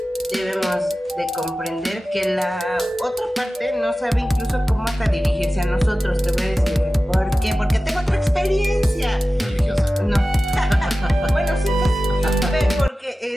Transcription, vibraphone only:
0.00 0.50 B4 medium
0.53 0.70 D5 medium
0.72 0.89 D5 medium
0.91 1.08 B4 medium
1.10 1.27 G5 medium
1.29 1.64 F#5 medium
1.66 1.83 E5 medium
2.04 2.21 D5 medium
2.23 2.40 D5 medium
2.42 2.59 C5 medium
2.61 2.78 B4 loud
2.80 2.97 A4 medium
2.99 3.52 B4 medium
3.55 3.72 D5 medium
3.74 3.91 D5 medium
3.92 4.10 B4 medium
4.12 4.29 G5 medium
4.30 4.66 F#5 medium
4.69 4.86 E5 medium
5.05 5.23 D5 medium
5.25 5.42 D5 medium
5.44 5.61 C5 medium
5.62 5.80 B4 loud
5.82 5.99 A4 medium
6.00 6.53 B4 medium
6.57 6.74 D5 medium
6.75 6.93 D5 loud
6.95 7.12 B4 medium
7.14 7.31 G5 medium
7.32 7.68 F#5 medium
7.70 7.87 E5 medium
8.08 8.25 D5 medium
8.46 8.63 C5 medium
8.65 8.82 B4 loud
8.84 9.01 A4 medium
9.03 9.56 B4 medium
9.59 9.76 D5 medium
9.78 9.95 D5 medium
9.96 10.13 B4 medium
10.15 10.33 G5 medium
10.73 10.89 E5 medium
11.09 11.27 D5 medium
11.29 11.46 D5 medium
11.48 11.65 C5 medium
11.66 11.83 B4 loud
11.86 12.03 A4 medium
12.04 12.57 B4 medium
12.61 12.78 D5 medium
12.79 12.88 D5 loud

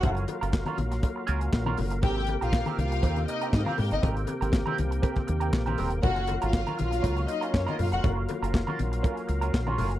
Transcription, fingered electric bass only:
0.04 0.25 F#1 loud
0.42 0.63 F#1 medium
0.78 0.99 A#1 medium
1.29 1.49 C#2 medium
1.53 1.74 A#1 loud
1.78 2.03 F#1 medium
2.03 2.35 G#1 medium
2.42 2.63 A#1 medium
2.78 2.99 C2 medium
3.03 3.24 D#2 loud
3.54 3.65 G#2 loud
3.79 3.90 G#2 medium
3.91 4.01 G1 medium
4.03 4.24 G#1 loud
4.42 4.63 G#1 loud
4.79 5.00 C2 medium
5.29 5.50 D#2 loud
5.54 5.75 A#1 medium
5.79 6.00 D#1 loud
6.04 6.36 F#1 medium
6.43 6.64 G#1 medium
6.80 7.01 A#1 medium
7.04 7.25 C#2 medium
7.55 7.65 F#2 medium
7.79 7.90 F#2 medium
7.93 8.02 F1 medium
8.04 8.25 F#1 medium
8.42 8.63 F#1 medium
8.80 9.01 A#1 medium
9.29 9.50 C#2 medium
9.54 9.75 A#1 loud
9.79 9.99 F#1 medium

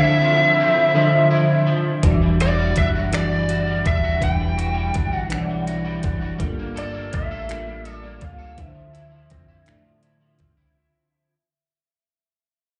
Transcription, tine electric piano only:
0.00 0.53 D3 medium
0.00 0.54 F3 medium
0.00 0.53 D4 medium
0.00 0.54 C5 medium
0.00 0.58 E5 medium
0.94 1.62 D3 medium
0.94 1.63 F3 medium
0.94 1.63 D4 medium
0.94 1.64 C5 medium
0.98 1.03 D#5 medium
1.05 1.68 E5 loud
2.03 2.71 E3 medium
2.03 2.73 G3 medium
2.03 2.72 D4 medium
2.03 2.72 F#4 medium
2.08 2.12 D5 medium
2.14 2.77 E5 medium
3.11 3.80 E3 medium
3.11 3.81 D4 medium
3.11 3.81 F#4 medium
3.15 3.82 G3 medium
3.15 3.83 D5 medium
4.20 4.89 E3 medium
4.20 4.91 G3 medium
4.20 4.90 D4 medium
4.20 4.90 E4 medium
4.26 4.92 E5 medium
5.29 5.98 E3 medium
5.29 6.00 G3 medium
5.29 5.99 D4 medium
5.29 5.99 E4 medium
5.34 5.39 C#5 medium
5.41 6.04 D5 medium
6.38 7.07 G3 medium
6.38 7.08 D4 medium
6.38 7.08 F4 medium
6.38 7.09 A4 medium
6.43 7.10 A#3 medium
7.48 8.17 G3 medium
7.48 8.17 D4 medium
7.48 8.17 F4 medium
7.48 8.18 A4 medium
7.52 8.19 A#3 medium
8.56 9.25 D3 medium
8.56 9.27 F3 medium
8.56 9.26 D4 medium
8.56 9.27 E4 medium
8.61 8.66 B4 medium
8.68 9.31 C5 medium
9.65 10.34 D3 medium
9.65 10.36 F3 medium
9.65 10.35 D4 medium
9.65 10.36 E4 medium
9.71 10.37 D5 medium

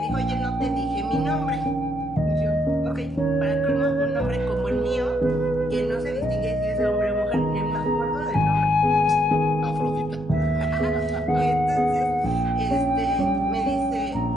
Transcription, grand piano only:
0.09 0.58 A#1 soft
0.60 1.08 C#4 soft
0.60 1.08 A#4 soft
1.13 1.61 D#3 soft
1.13 1.61 C#4 soft
1.13 1.61 A#4 soft
1.65 2.12 C#4 soft
1.65 2.12 A#4 soft
2.17 2.65 D#2 soft
2.66 3.13 C#4 soft
2.66 3.14 A#4 soft
3.17 3.65 D#3 soft
3.17 3.65 C#4 soft
3.17 3.65 A#4 soft
3.68 4.15 C#4 soft
3.68 4.15 A#4 soft
4.20 4.69 B1 soft
4.70 5.17 B3 soft
4.70 5.17 G#4 soft
5.21 5.68 D#3 soft
5.21 5.68 B3 soft
5.21 5.68 G#4 soft
5.71 6.19 B3 soft
5.71 6.19 G#4 soft
6.22 6.76 B1 soft
6.78 7.31 B3 soft
6.78 7.31 G#4 soft
7.34 7.82 D#3 soft
7.34 7.82 B3 soft
7.34 7.82 G#4 soft
7.85 8.31 B3 soft
7.85 8.31 G#4 soft
8.35 8.82 G#1 soft
8.83 9.28 B3 soft
8.83 9.28 G#4 soft
9.31 9.77 D#3 soft
9.31 9.77 B3 soft
9.31 9.77 G#4 soft
9.80 10.26 B3 soft
9.80 10.26 G#4 soft
10.29 10.78 D#2 soft
10.79 11.25 B3 soft
10.79 11.25 G#4 soft
11.28 11.73 D#3 soft
11.28 11.73 B3 soft
11.28 11.73 G#4 soft
11.76 12.20 B3 soft
11.76 12.21 G#4 soft
12.24 12.70 A#1 soft
12.70 13.14 C#4 soft
12.70 13.14 C#5 soft
13.19 13.62 G3 soft
13.19 13.63 C#4 soft
13.19 13.63 C#5 soft
13.66 14.10 C#4 soft
13.66 14.10 C#5 soft
14.14 14.36 A#1 soft

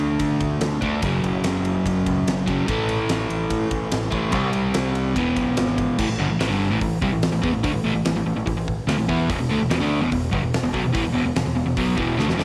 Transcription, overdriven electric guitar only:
0.00 0.80 D3 medium
0.00 0.83 A3 medium
0.00 0.80 D4 loud
0.81 1.03 D3 medium
0.81 1.05 A3 medium
0.81 1.01 D4 medium
1.02 2.46 F#2 medium
1.02 2.47 C#3 loud
1.02 2.45 F#3 loud
2.46 2.69 F#2 medium
2.46 2.66 C#3 medium
2.46 2.67 F#3 medium
2.67 4.11 A2 medium
2.67 4.12 E3 loud
2.67 4.09 A3 loud
4.11 4.30 A2 medium
4.11 4.32 E3 medium
4.11 4.32 A3 medium
4.31 5.14 C3 medium
4.31 5.15 G3 loud
4.35 5.16 C4 loud
5.14 5.97 E2 medium
5.14 5.98 B2 loud
5.14 5.98 E3 loud
5.99 6.08 A2 loud
5.99 6.08 E3 loud
6.09 6.19 A2 medium
6.09 6.20 E3 medium
6.18 6.29 G2 loud
6.18 6.29 D3 loud
6.30 6.38 A2 medium
6.30 6.39 E3 medium
6.39 6.50 A2 medium
6.39 6.50 E3 medium
6.49 6.70 G2 medium
6.49 6.70 D3 medium
6.49 6.71 G3 loud
6.70 6.80 A2 loud
6.70 6.80 E3 loud
6.81 6.98 A2 medium
6.81 6.98 E3 medium
7.01 7.12 C3 medium
7.01 7.12 G3 loud
7.12 7.29 A2 medium
7.12 7.29 E3 medium
7.32 7.41 A2 medium
7.32 7.40 E3 medium
7.42 7.52 E3 medium
7.42 7.53 B3 medium
7.53 7.63 A2 medium
7.53 7.63 E3 medium
7.63 7.72 D3 loud
7.63 7.73 A3 loud
7.73 7.83 A2 medium
7.73 7.84 E3 medium
7.84 7.94 A2 loud
7.84 7.94 E3 loud
7.95 8.04 A2 medium
7.95 8.05 E3 medium
8.05 8.15 A2 medium
8.05 8.15 E3 medium
8.16 8.25 A2 medium
8.16 8.25 E3 medium
8.26 8.35 A2 medium
8.26 8.36 E3 medium
8.36 8.45 A2 medium
8.36 8.45 E3 medium
8.46 8.56 A2 medium
8.46 8.56 E3 medium
8.57 8.74 A2 medium
8.57 8.74 E3 medium
8.87 8.98 D3 loud
8.87 8.98 A3 loud
8.98 9.08 A2 medium
8.98 9.07 E3 medium
9.08 9.29 E3 medium
9.08 9.29 B3 loud
9.08 9.29 E4 medium
9.30 9.38 E2 loud
9.30 9.39 B2 loud
9.39 9.50 E2 medium
9.39 9.49 B2 medium
9.49 9.60 D3 medium
9.49 9.60 A3 loud
9.59 9.69 E2 medium
9.59 9.69 B2 medium
9.70 9.80 E2 loud
9.70 9.80 B2 loud
9.80 10.01 D3 medium
9.80 10.01 A3 medium
9.80 10.01 D4 medium
10.01 10.11 E2 medium
10.01 10.11 B2 medium
10.12 10.29 E2 medium
10.12 10.29 B2 medium
10.31 10.42 G2 medium
10.31 10.43 D3 loud
10.43 10.60 E2 medium
10.43 10.60 B2 medium
10.63 10.74 E2 medium
10.63 10.72 B2 medium
10.73 10.83 B2 medium
10.73 10.84 F#3 loud
10.84 10.95 E2 medium
10.84 10.92 B2 medium
10.93 11.04 A2 loud
10.93 11.04 E3 loud
11.04 11.12 E2 medium
11.04 11.13 B2 medium
11.13 11.24 E2 loud
11.13 11.25 B2 loud
11.25 11.35 E2 medium
11.25 11.36 B2 medium
11.36 11.44 E2 medium
11.36 11.45 B2 medium
11.45 11.54 E2 medium
11.45 11.55 B2 medium
11.55 11.65 E2 medium
11.55 11.65 B2 medium
11.66 11.77 E2 medium
11.66 11.76 B2 medium
11.77 11.95 B2 medium
11.77 11.97 F#3 medium
11.77 11.98 B3 loud
11.96 12.17 E2 medium
11.96 12.17 B2 loud
11.96 12.18 E3 loud
12.17 12.27 D3 medium
12.17 12.28 A3 loud
12.27 12.37 E2 loud
12.27 12.38 B2 medium
12.37 12.45 G2 medium
12.37 12.45 D3 medium
12.37 12.45 G3 medium

